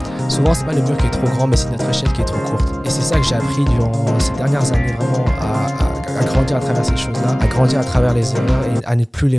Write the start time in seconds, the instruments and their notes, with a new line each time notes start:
Already playing: string section G#3 A#5
0.05 grand piano D#3 G3 A#3 C4, closed hi-hat, cabasa
0.18 analog synth bass C3, muted clean electric guitar stroke, open hi-hat
0.31 grand piano D#3 G3 A#3 C4, closed hi-hat, cabasa
0.45 analog synth bass C2, clean electric guitar C4 G4 G#4, kick, closed hi-hat, cabasa
0.59 closed hi-hat, cabasa
0.71 analog synth bass C3, grand piano D#3 A#3 C4, open hi-hat
0.85 muted clean electric guitar stroke, closed hi-hat, cabasa
0.98 analog synth bass C2, clean electric guitar C4 G4 A#4, kick, snare, closed hi-hat, cabasa
1.12 grand piano D#3 G3 A#3 C4, closed hi-hat, cabasa
1.25 analog synth bass C3, clean electric guitar C4 G4 A#4, open hi-hat
1.39 closed hi-hat, cabasa
1.52 analog synth bass C2, grand piano D#3 G3 A#3 D#4, kick, closed hi-hat, cabasa
1.66 closed hi-hat, cabasa
1.79 analog synth bass C3, grand piano D#3 G3 A#3 D#4, open hi-hat
1.93 closed hi-hat, cabasa
2.06 analog synth bass C2, clean electric guitar C4 G4 G#4, kick, snare, closed hi-hat, cabasa
2.18 grand piano D#3 F3 G#3 C5, kick, closed hi-hat, cabasa
2.32 analog synth bass C#3, clean electric guitar C#4 F4 C5, open hi-hat
2.46 closed hi-hat, cabasa
2.59 analog synth bass C#2, string section F4 F5, kick, closed hi-hat, cabasa
2.73 closed hi-hat, cabasa
2.86 analog synth bass C#3, grand piano D#3 F3 G#3 C5, open hi-hat
2.99 muted clean electric guitar stroke, closed hi-hat, cabasa
3.13 analog synth bass C#2, clean electric guitar C#4 F4 C5, kick, snare, closed hi-hat, cabasa
3.26 grand piano D#3 F3 G#3 C4, closed hi-hat, cabasa
3.40 analog synth bass C#3, clean electric guitar C#4 F4 C5, open hi-hat
3.53 closed hi-hat, cabasa
3.66 analog synth bass C#2, grand piano D#3 F3 G#3 C#4, kick, closed hi-hat, cabasa
3.80 closed hi-hat, cabasa
3.94 analog synth bass C#3, open hi-hat
4.06 grand piano D#3 F3 G#3 C4, closed hi-hat, cabasa
4.20 analog synth bass C#2, clean electric guitar C#4 F4 C5, kick, snare, closed hi-hat, cabasa
4.33 grand piano D#3 F3 G#3 A#3, closed hi-hat, cabasa
4.46 analog synth bass C#3, muted clean electric guitar stroke, open hi-hat
4.60 grand piano D#3 F3 G#3 C4, closed hi-hat, cabasa
4.73 analog synth bass C#2, clean electric guitar C#4 F4 G4, kick, closed hi-hat, cabasa
4.88 closed hi-hat, cabasa
5.00 analog synth bass C#3, grand piano D#3 F3 G#3 C5, open hi-hat
5.13 muted clean electric guitar stroke, closed hi-hat, cabasa
5.27 analog synth bass C#2, clean electric guitar C#4 F4 C5, kick, snare, closed hi-hat, cabasa
5.40 grand piano D#3 F3 G#3 C4, closed hi-hat, cabasa
5.54 analog synth bass C#3, clean electric guitar C#4 F4 C5, open hi-hat
5.68 closed hi-hat, cabasa
5.81 analog synth bass C#2, grand piano D#3 F3 G#3 C#4, kick, closed hi-hat, cabasa
5.95 closed hi-hat, cabasa
6.08 analog synth bass C#3, open hi-hat
6.20 grand piano D#3 F3 G#3 C4, closed hi-hat, cabasa
6.34 analog synth bass C#2, clean electric guitar C#4 F4 C5, kick, snare, closed hi-hat, cabasa
6.47 grand piano D#3 F3 G#3 A#3, closed hi-hat, cabasa
6.61 analog synth bass C#3, muted clean electric guitar stroke, open hi-hat
6.74 grand piano D#3 F3 G#3 C4, closed hi-hat, cabasa
6.87 analog synth bass C2, clean electric guitar C4 D#4 A#4, kick, closed hi-hat, cabasa
7.02 closed hi-hat, cabasa
7.14 analog synth bass C3, grand piano D#3 G3 A#3 C4, open hi-hat
7.28 muted clean electric guitar stroke, closed hi-hat, cabasa
7.41 analog synth bass C2, clean electric guitar C4 D#4 A#4, kick, snare, closed hi-hat, cabasa
7.54 grand piano D#3 G3 A#3 C4, closed hi-hat, cabasa
7.67 analog synth bass C3, clean electric guitar C4 D#4 A#4, open hi-hat
7.82 closed hi-hat, cabasa
7.95 analog synth bass C2, grand piano D#3 G3 A#3 D#4, kick, closed hi-hat, cabasa
8.09 closed hi-hat, cabasa
8.22 analog synth bass C3, open hi-hat
8.35 grand piano D#3 G3 A#3 C4, closed hi-hat, cabasa
8.48 analog synth bass C2, clean electric guitar C4 D#4 A#4, kick, snare, closed hi-hat, cabasa
8.62 grand piano D#3 G3 A#3 C4, closed hi-hat, cabasa
8.75 analog synth bass C3, muted clean electric guitar stroke, open hi-hat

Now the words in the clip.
Souvent, c'est pas le mur qui est trop grand, mais c'est notre échelle qui est trop courte. Et c'est ça que j'ai appris durant ces dernières années, vraiment, à, à- à grandir à travers ces choses-là, à grandir à travers les erreurs et à ne plus les